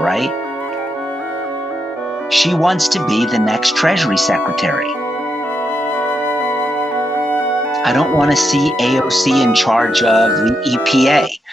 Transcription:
Already playing: C#3 C#4 F#4 C#5 A#5
0.19 E4 A#4
0.45 C#4 F#4
0.60 B5
0.69 E4 A#4 A#5
0.78 G5
0.87 A#5
0.94 C#4 F#4 F#5
1.20 E4 A#4
1.45 C#4 F#4
1.71 E4 A#4
1.96 B2 B3 F#4 D5
2.20 D4 B4
2.45 B3 F#4
2.69 D4 B4
2.95 B3 F#4 F#5 D6
3.20 D4 B4 F#6
3.46 B3 F#4 E6
3.70 D4 B4 D6
3.96 B3 F#4 E5 C#6
4.20 D4 B4
4.44 B3 F#4 D5
4.70 D4 B4
4.94 D3 B3 F#4 F#5 B5
5.19 D4 B4
5.44 B3 F#4 E5
5.68 D4 B4
5.93 B3 F#4 D5
6.17 D4 B4
6.41 B3 F#4 F#5
6.66 D4 B4
6.90 B3 F#4 F#5
7.16 D4 B4
7.40 B3 F#4
7.64 D4 B4 A5
7.88 F#2 D#4 A4 B5
8.36 D#4 A4
8.83 F#2 D#4 A4 D#5
9.31 D#4 A4 F#5 D#6
9.78 F#2 D#4 A4 D#5 F#6
10.26 D#4 A4
10.73 G2 E4 G4 E5 E6
11.22 E4 G4 F#5

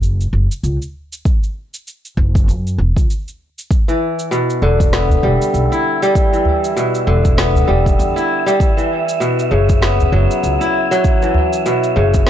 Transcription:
Already playing: F#1
0.03 cabasa
0.21 cabasa
0.33 F#1
0.52 cabasa
0.63 C#2, cabasa
0.82 cabasa
1.13 cabasa
1.25 kick, cabasa
1.43 cabasa
1.74 cabasa
1.87 cabasa
2.05 cabasa
2.17 F#1, kick
2.35 kick, cabasa
2.48 F#2, cabasa
2.67 cabasa
2.78 E1
2.97 C#2, kick, cabasa
3.10 cabasa
3.28 cabasa
3.58 cabasa
3.70 E5, kick, cabasa
3.88 E3, cabasa
4.19 cabasa
4.31 B2, cabasa
4.50 cabasa
4.62 E1 D3
4.80 kick, cabasa
4.93 B3, snare, cabasa
5.10 udu, cabasa
5.23 E1 G3
5.42 cabasa
5.54 B1, cabasa
5.72 E4, cabasa
6.02 G3, cabasa
6.15 kick, cabasa
6.33 E3, cabasa
6.45 udu
6.64 cabasa
6.76 B2, cabasa
6.95 cabasa
7.07 E1 D3
7.25 kick, cabasa
7.37 B3, snare, cabasa
7.55 udu, cabasa
7.68 E1 G3
7.86 kick, cabasa
7.99 E2, cabasa
8.16 E4, cabasa
8.46 G3, cabasa
8.60 kick, cabasa
8.77 E3, cabasa
9.09 cabasa
9.20 B2, cabasa
9.39 cabasa
9.51 F#1 C#3
9.69 kick, cabasa
9.81 B3, snare, cabasa
10.00 udu, cabasa
10.12 F#1 F#3
10.31 cabasa
10.43 C#2, cabasa
10.61 E4, cabasa
10.91 F#3, cabasa
11.04 kick, cabasa
11.22 E3, cabasa
11.34 udu
11.53 cabasa
11.66 B2, cabasa
11.84 cabasa
11.96 F#1 C#3
12.14 kick, cabasa

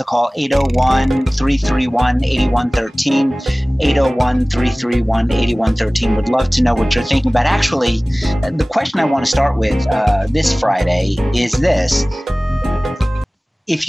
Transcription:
0.52 F1, closed hi-hat, cowbell, vibraslap
0.74 F2 C3
0.89 F1 F3 G#3 C4 D#4 G#4, closed hi-hat
1.10 F2 C3 C4 D#4 G#4, closed hi-hat, cowbell
1.26 G#1, kick, cross-stick, closed hi-hat
1.47 F2 C3, closed hi-hat
1.62 F3 G#3 C4 D#4 G#4, closed hi-hat
1.84 F2 C3
1.98 A#1, closed hi-hat, cowbell
2.19 F2 C3, closed hi-hat
2.36 G#1 F3 G#3 C4 D#4 G#4, closed hi-hat
2.56 F2 C3, closed hi-hat
2.74 kick, cross-stick, closed hi-hat, cowbell
2.93 F2 C3, closed hi-hat
3.09 F3 G#3 C4 D#4 G#4, closed hi-hat
3.29 F2 C3 C4 D#4 G#4
3.46 C2, closed hi-hat, cowbell
3.67 C3
3.82 C2 E3 A#3 C4 E4 G4, closed hi-hat
4.04 C3 A#3 E4 G4, closed hi-hat, cowbell
4.20 G1, kick, cross-stick, closed hi-hat
4.40 C3, closed hi-hat
4.56 E3 A#3 C4 E4 G4, cross-stick, closed hi-hat
4.77 C3
4.92 A#1, closed hi-hat, cowbell
5.13 A#2 F3, closed hi-hat
5.29 G#1 G#3 A#3 C#4 F4 G#4, closed hi-hat
5.50 A#2 F3, closed hi-hat
5.67 A#1, kick, cross-stick, closed hi-hat, cowbell
5.87 A#2 F3, closed hi-hat
6.02 G1 G#3 A#3 C#4 F4 G#4, closed hi-hat
6.23 C#4 F4 G#4
6.40 F1, closed hi-hat, cowbell
6.59 F2 C3
6.76 F1 F3 G#3 C4 D#4 G#4, closed hi-hat
6.97 F2 C3 C4 D#4 G#4, closed hi-hat, cowbell
7.13 G#1, kick, cross-stick, closed hi-hat
7.33 F2 C3, closed hi-hat
7.49 F3 G#3 C4 D#4 G#4, closed hi-hat
7.69 F2 C3
7.86 A#1, closed hi-hat, cowbell
8.06 F2 C3, closed hi-hat
8.22 G#1 F3 G#3 C4 D#4 G#4, closed hi-hat
8.43 F2 C3, closed hi-hat
8.60 kick, cross-stick, closed hi-hat, cowbell
8.80 F2 C3, closed hi-hat
8.96 F3 G#3 C4 D#4 G#4, closed hi-hat
9.17 F2 C3 C4 D#4 G#4
9.33 C2, closed hi-hat, cowbell
9.54 C3
9.69 C2 E3 A#3 C4 E4 A#4, closed hi-hat
9.90 C3 C4 E4 A#4, closed hi-hat, cowbell
10.07 G1, kick, cross-stick, closed hi-hat
10.27 C3, closed hi-hat
10.43 E3 A#3 C4 E4 A#4, closed hi-hat
10.65 C3
10.79 A#1, closed hi-hat, cowbell
11.00 A#2 F3, closed hi-hat
11.17 G#1 G#3 A#3 C#4 G#4 A#4, closed hi-hat
11.36 A#2 F3, closed hi-hat
11.53 A#1, kick, cross-stick, closed hi-hat, cowbell
11.73 A#2 F3, closed hi-hat
11.89 G1 G#3 A#3 C#4 G#4 A#4, closed hi-hat
12.11 C#4 G#4 A#4
12.27 F1 D#5, closed hi-hat, cowbell
12.49 F2 C3
12.64 F1 F3 G#3 C4 D#4 G#4, closed hi-hat
12.84 F2 C3 C4 D#4 G#4, closed hi-hat, cowbell
13.00 G#1 C5, kick, cross-stick, closed hi-hat

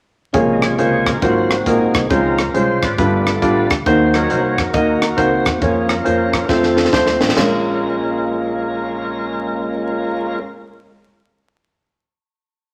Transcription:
0.33 A#1 A#2 C3 C#3 G#3 A#3 F4 G#4 C#5, kick, closed hi-hat
0.53 D#5
0.61 F4 G#4 C#5, cross-stick, closed hi-hat
0.78 C#2 A#3 F4 G#4 C5, closed hi-hat
1.06 A#1 A#4, kick, cross-stick, closed hi-hat
1.21 G#1 G#2 F#3 A#3 C4 F4 F#4 C5, kick, closed hi-hat
1.51 cross-stick, closed hi-hat
1.66 A#1 A#3 C4 D#4 F4 F#4 G#4 A#4, kick, closed hi-hat
1.94 C2, kick, cross-stick, closed hi-hat
2.10 C#2 C#3 F3 G#3 C4 C#4 D#4 F4 A#4 C5, kick, closed hi-hat
2.38 cross-stick, closed hi-hat
2.54 C2 G#3 C#4 F4 C5, closed hi-hat
2.82 G#1 F4 B4 D5, kick, cross-stick, closed hi-hat
2.98 G1 G2 G3 A3 B3 D4 F4 B4, kick, closed hi-hat
3.27 cross-stick, closed hi-hat
3.42 A1 G3 D4 F4 D5, kick, closed hi-hat
3.70 D2, kick, cross-stick, closed hi-hat
3.86 D#2 D#3 A#3 D#4 F#4 C5, kick, closed hi-hat
4.06 C5
4.14 F#3 A#3 D#4 F#4 A#4 C#5, cross-stick, closed hi-hat
4.30 C2 A#3 D#4 F#4 C5, closed hi-hat
4.58 F2 F#4 A#4, kick, cross-stick, closed hi-hat
4.73 D#2 A#3 D#4 F#4 D#5, kick, closed hi-hat
5.02 cross-stick, closed hi-hat
5.17 C#2 A#3 C4 D#4 F#4 C5, kick, closed hi-hat
5.46 E2, kick, cross-stick, closed hi-hat
5.61 F2 F3 A#3 C#4 F4 G#4 C#5, kick, closed hi-hat
5.89 C#4 F4 A#4, cross-stick, closed hi-hat
6.04 F2 A#3 C#4 F4 C5, closed hi-hat
6.33 kick, cross-stick, closed hi-hat
6.48 F2 F3 A3 C4 F4 A4 C5, kick, snare
6.63 snare
6.77 snare
6.85 snare
6.92 D#2 A3 C4 F4 C5, kick, snare
7.07 snare
7.21 A1, snare
7.29 snare
7.36 A#1 G#3 A#3 C#4 F4 A#4, snare, crash

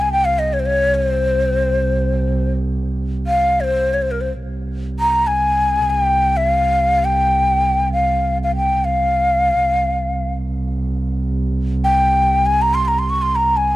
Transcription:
Already playing: C2
0.01 G#5
0.12 G5
0.25 F5
0.39 D#5
0.53 C#5
0.60 C5
0.66 C#5
0.95 C5
3.27 F5
3.60 C5 C#5
3.94 C#5
4.02 C5
4.11 A#4
4.21 C5
4.44 C2
5.00 A#5
5.27 G#5
5.90 G5
6.37 E5
6.48 F5
7.05 G5
7.93 F5
8.43 F5
8.56 G5
8.85 F5
9.62 C2
11.84 G5
12.46 G#5
12.62 A#5
12.74 C6
12.85 A#5 C6
12.99 C6
13.10 C#6
13.22 C6
13.36 A#5
13.57 G#5

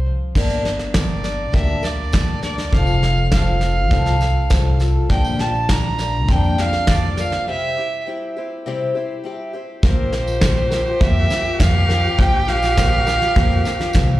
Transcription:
0.06 F3
0.35 G1 G2 D3 G3 A#3 D4 A#4, kick, snare, crash, tambourine
0.50 tambourine
0.64 G3 A#3 D4 A#4, snare
0.79 snare, tambourine
0.94 G3 A#3 D4 A#4 D5, kick, snare, tambourine
1.09 tambourine
1.24 G3 A#3 D4 A#4, snare, tambourine
1.52 D2 G2 D3 G3 A#3 D4 A#4 E5, kick, snare, tambourine
1.68 tambourine
1.83 G3 A#3 D4 A#4 D5, snare, tambourine
2.12 D2 G3 A#3 D4 A#4, kick, snare, tambourine
2.43 G3 A#3 D4 A#4 D5, snare, tambourine
2.58 snare
2.72 F1 F3 C4 F4 A4 F5, kick, snare, tambourine
2.87 tambourine
3.02 C4 F4 A4, snare
3.17 tambourine
3.32 F3 C4 F4 A4 F5, kick, snare, tambourine
3.47 tambourine
3.61 C4 F4 A4, snare, tambourine
3.91 C2 F3 C4 F4 A4, kick, snare, tambourine
4.06 snare, tambourine
4.21 C4 F4 A4, snare, tambourine
4.50 C2 F3 C4 F4 A4, kick, snare, tambourine
4.80 C4 F4 A4, snare, tambourine
5.09 A#1 A#2 D3 F3 A#3 D4 G4 G5, kick, snare, tambourine
5.24 tambourine
5.39 F3 A#3 D4 G4 A5, snare
5.55 tambourine
5.69 F3 A#3 D4 G4 A#5, kick, snare, tambourine
5.84 tambourine
5.99 F3 A#3 D4 G4, snare, tambourine
6.28 F2 A#2 D3 F3 A#3 D4 G4 G5, kick, snare, tambourine
6.44 tambourine
6.58 F3 A#3 D4 G4 F5, snare, tambourine
6.73 snare
6.87 F2 F3 A#3 D4 G4 D5, kick, snare, tambourine
7.17 F3 A#3 D4 G4 F5, snare, tambourine
7.32 snare
7.48 C3 G3 C4 E4 G4 E5
7.77 C4 E4 G4
8.07 G3 C4 E4 G4
8.37 C4 E4 G4
8.66 C3 G3 C4 E4 G4
8.95 C4 E4 G4
9.24 G3 C4 E4 G4
9.53 C4 E4 G4
9.83 A#1 A#3 C4 F4 G4 A#4 C5, kick, snare
10.12 C4 F4 A#4, snare, tambourine
10.27 tambourine
10.41 A#3 C4 F4 A#4, kick, snare, tambourine
10.57 tambourine
10.71 C4 F4 A#4, snare, tambourine
10.87 tambourine
11.01 F2 A#3 C4 F4 A#4 E5, kick, snare, tambourine
11.30 C4 F4 A#4, snare, tambourine
11.45 tambourine
11.60 F2 A#3 C4 F4 A#4 F5, kick, snare, tambourine
11.75 tambourine
11.89 C4 F4 A#4, snare
12.04 tambourine
12.18 A#1 A#3 C4 F4 A#4 G5, kick, snare
12.47 C4 F4 A#4 F5, snare, tambourine
12.62 snare, tambourine
12.76 A#3 C4 F4 A#4, kick, snare, tambourine
12.92 tambourine
13.07 C4 F4 A#4, snare, tambourine
13.21 snare, tambourine
13.36 F2 A#3 C4 F4 A#4, kick, snare, tambourine
13.51 tambourine
13.65 C4 F4 A#4, snare, tambourine
13.79 snare, tambourine
13.93 C2 A#3 C4 F4 A#4, kick, snare, tambourine
14.08 tambourine

